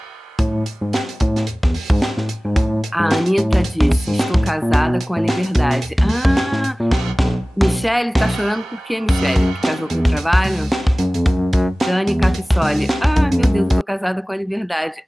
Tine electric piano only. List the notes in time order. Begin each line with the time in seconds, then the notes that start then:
0.39 A2
0.81 G#2
1.21 A2
1.48 E2
1.63 E2
1.90 G#2
2.02 A2
2.17 A2
2.45 G#2
2.56 A2
2.99 G#2
3.38 A2
3.65 E2
3.81 E2
4.08 G#2
4.34 A2
4.62 A#2
4.74 B2
5.16 A2
5.56 B2
5.83 D#2
5.98 D#2
6.25 F#2
6.37 A2
6.52 A2
6.80 A#2
6.92 B1
7.19 B1
7.61 B1
8.16 B1
9.09 F#2
9.36 F#2
9.91 E2
10.45 C#2
10.99 F#2
11.15 F2
11.26 F#2
11.53 F#2
12.08 E2
12.63 C#2
13.17 F#2
13.32 F2
13.44 F#2
13.71 F#2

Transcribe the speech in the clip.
A Anitta disse: Estou casada com a liberdade. Ah, Michele, está chorando por quê, Michele? Que casou com o trabalho? Dani Capissoli. Ah, meu Deus, eu tô casada com a liberdade.